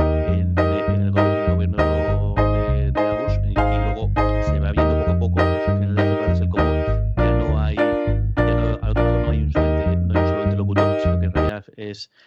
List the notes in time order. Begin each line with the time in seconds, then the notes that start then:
Already playing: D#2 D#4 G4
0.00 A#4 D#5
0.28 F2
0.57 D#4 G4 A#4 D#5
0.88 G2
1.16 D#4 G4 A#4 D#5
1.47 F2
1.78 D#2 D#4 G4 A#4 D#5
2.08 G1
2.36 G#1 D#4 G#4 C5 D#5
2.68 C2
2.95 D#4 G#4 C5 D#5
3.12 muted fingered electric bass stroke
3.27 G1
3.56 G#1 D#4 G#4 C5 F5
4.02 G1
4.16 G#1 D#4 G#4 C5 D#5
4.47 D2
4.76 D#2 D#4 G4 A#4 D#5
5.07 F2
5.37 D#4 G4 A#4 D#5
5.67 G2
5.97 D#4 G4 A#4 D#5
6.27 F2
6.56 D#2 D#4 G4 A#4 D#5
6.87 G#1
7.17 A#1 D4 F4 A#4 D5
7.48 D2
7.77 D4 F4 A#4 D5
7.92 muted fingered electric bass stroke
8.07 G#1
8.37 A#1 D4 F4 A#4 D5
8.83 G#1
8.96 A#1 D4 F4 A#4 D5
9.27 D2
9.55 D#2 D#4 G4 A#4 D#5
9.86 F2
10.14 D#4 G4 A#4 D#5
10.46 G2
10.76 D#4 G4 A#4 D#5
11.05 F2
11.35 D#2 D#4 G4 A#4 D#5